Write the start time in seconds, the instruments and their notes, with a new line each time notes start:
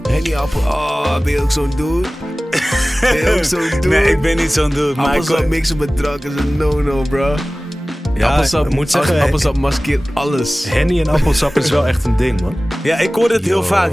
0.05 sub bass A1, ambient pad E3 A3 C4, synth stab A3 C4 E4 A4, soft synth lead C5, kick, closed hi-hat, crash
0.22 closed hi-hat
0.39 soft synth lead C5, closed hi-hat
0.55 sub bass A1, synth stab A3 C4 E4 A4, soft synth lead A4, kick
0.72 closed hi-hat
0.88 soft synth lead A4, closed hi-hat
1.05 sub bass E2, synth stab A3 C4 E4 A4, soft synth lead C5, snare, clap, closed hi-hat
1.22 kick
1.38 sub bass A1, soft synth lead A4, kick, closed hi-hat
1.72 closed hi-hat
1.89 sub bass A1
2.05 snare, clap, closed hi-hat
2.22 synth stab A3 C4 E4 A4
2.38 soft synth lead A#4, closed hi-hat
2.55 snare
2.71 sub bass F1, ambient pad F3 C4, synth stab A3 C4 F4 A4, soft synth lead C5, kick, closed hi-hat
2.88 closed hi-hat
3.05 soft synth lead C5, closed hi-hat
3.22 sub bass F1, synth stab A3 C4 F4 A4, soft synth lead A4, kick
3.38 closed hi-hat
3.55 soft synth lead A4, closed hi-hat
3.72 sub bass C2, synth stab A3 C4 F4 A4, soft synth lead C5, closed hi-hat
3.88 kick
4.05 sub bass F1, soft synth lead A4, kick, closed hi-hat
4.39 snare, clap, closed hi-hat
4.55 sub bass F1, kick
4.72 snare, closed hi-hat
5.05 synth stab A3 C4 F4 A4, closed hi-hat
5.38 sub bass F1, synth stab A3 C4 F4 A4, ambient pad A3, kick, closed hi-hat
5.55 closed hi-hat
5.72 closed hi-hat
5.88 sub bass F1, synth stab A3 C4 F4 A4, kick
6.05 closed hi-hat
6.22 closed hi-hat
6.38 sub bass C2, synth stab A3 C4 F4 A4, snare, clap, closed hi-hat
6.55 kick
6.72 sub bass F1, kick, closed hi-hat
7.05 closed hi-hat
7.22 sub bass F1
7.38 snare, clap, closed hi-hat
7.72 closed hi-hat
7.89 snare
8.05 sub bass A#1, synth stab A#3 D4 F4 A#4, ambient pad A#3 D4, kick, closed hi-hat
8.22 closed hi-hat
8.39 closed hi-hat
8.55 sub bass A#1, synth stab A#3 D4 F4 A#4, kick
8.72 closed hi-hat
8.89 closed hi-hat
9.05 sub bass F2, synth stab A#3 D4 F4 A#4, snare, clap, closed hi-hat
9.22 kick
9.38 sub bass A#1, kick, closed hi-hat
9.55 closed hi-hat
9.72 snare, clap, closed hi-hat
9.88 sub bass A#1, kick
10.05 closed hi-hat
10.38 synth stab A#3 D4 F4 A#4, closed hi-hat
10.72 sub bass A1, ambient pad E3 A3 C4, synth stab A3 C4 E4 A4, soft synth lead C5, kick, closed hi-hat
10.89 closed hi-hat
11.05 soft synth lead C5, closed hi-hat
11.22 sub bass A1, synth stab A3 C4 E4 A4, soft synth lead A4, kick
11.38 closed hi-hat
11.55 soft synth lead A4, closed hi-hat
11.71 sub bass E2, synth stab A3 C4 E4 A4, soft synth lead C5, snare, clap, closed hi-hat
11.89 kick
12.05 sub bass A1, soft synth lead A4, kick, closed hi-hat
12.39 closed hi-hat
12.55 sub bass A1
12.72 snare, clap, closed hi-hat
13.05 synth stab A3 C4 E4 A4, soft synth lead A#4, closed hi-hat
13.22 snare